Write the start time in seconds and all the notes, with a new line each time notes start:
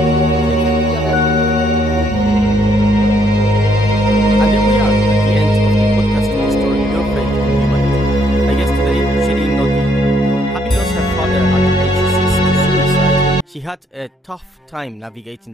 Already playing: D#2 F#4 A#4 C#5 F#5
1.13 F#5 F#6
2.16 G#1 G#2 A#4 C5 D#5
6.37 C#2 C#3 F4 G#4 B4 F5
10.70 F#1 F#2 F#4 A4 C#5 F#5, taiko, triangle
11.24 G#6
12.30 taiko